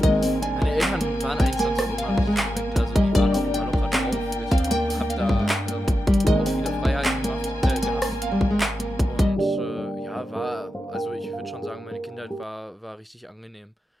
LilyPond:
<<
  \new Staff \with { instrumentName = "Synth pluck" } { \time 4/4 \key g \phrygian \tempo 4 = 154 ees''4 aes''2~ aes''8 g''8 | aes''4 f''2~ f''8 ees''8 | d''4 g''2~ g''8 f''8 | g''4 f''2. |
ees''4 aes''2~ aes''8 g''8 | aes''4 f''2~ f''8 ees''8 | d''4 g''2~ g''8 f''8 | g''4 f''2. | }
  \new Staff \with { instrumentName = "String section" } { \time 4/4 \key g \phrygian << { <c' aes''>1~ | <c' aes''>1 | <d' g''>1~ | <d' g''>1 |
<c' aes''>1~ | <c' aes''>1 | <g, bes>1~ | <g, bes>1 | } \\ { bes'1~ | bes'1~ | bes'1~ | bes'1 |
bes'1~ | bes'1 | d1~ | d1 | } >> }
  \new Staff \with { instrumentName = "Nylon-string guitar" } { \time 4/4 \key g \phrygian aes8 c'8 d'4 c'8 bes4 c'8 | bes8. bes8 g8 aes16 r8 bes4 g8 | g8 c'8 d'4 c'8 bes4 c'8 | bes8. bes8 g8 aes16 r8 bes4 g8 |
aes8 c'8 d'4 c'8 bes4 c'8 | bes8. bes8 g8 aes16 r8 bes4 g8 | g'8 c''8 d''4 c''8 bes'4 c''8 | bes'8. bes'8 g'8 aes'16 r8 bes'4 g'8 | }
  \new Staff \with { instrumentName = "Grand piano" } { \time 4/4 \key g \phrygian <ees aes bes c'>1~ | <ees aes bes c'>1 | <d g bes d' g'>1~ | <d g bes d' g'>1 |
<ees aes bes c'>1~ | <ees aes bes c'>1 | <d g bes d' g'>1~ | <d g bes d' g'>1 | }
  \new Staff \with { instrumentName = "808-style bass" } { \clef bass \time 4/4 \key g \phrygian aes,,4. aes,,2 aes,,8~ | aes,,4. aes,,4. aes,,8 aes,,8 | g,,4. g,,2 d,8~ | d,4. g,4. g,,8 g,,8 |
aes,,4. aes,,2 aes,,8~ | aes,,4. aes,,4. aes,,8 aes,,8 | r1 | r1 | }
  \new DrumStaff \with { instrumentName = "Drums" } \drummode { \time 4/4 <hh bd>8 hho8 hh8 bd8 <hc hh>8 hh8 \tuplet 3/2 { hh16 r16 r16 <hh bd>16 hh16 hh16 } | hh8 <hho ss>8 hh8 bd8 <hc hh>8 hh8 <hh bd>8 <hh bd>8 | <hh bd>8 hho8 hh8 bd8 <hc hh>8 hh8 \tuplet 3/2 { hh16 r16 r16 <hh bd>16 hh16 hh16 } | hh8 hho8 hh8 bd8 <hc hh>8 hh8 \tuplet 3/2 { <hh bd>16 r16 r16 <hh bd>16 hh16 hh16 } |
<hh bd>8 hho8 hh8 bd8 <hc hh>8 hh8 \tuplet 3/2 { hh16 r16 r16 <hh bd>16 hh16 hh16 } | hh8 <hho ss>8 hh8 bd8 <hc hh>8 hh8 <hh bd>8 <hh bd>8 | r4 r4 r4 r4 | r4 r4 r4 r4 | }
>>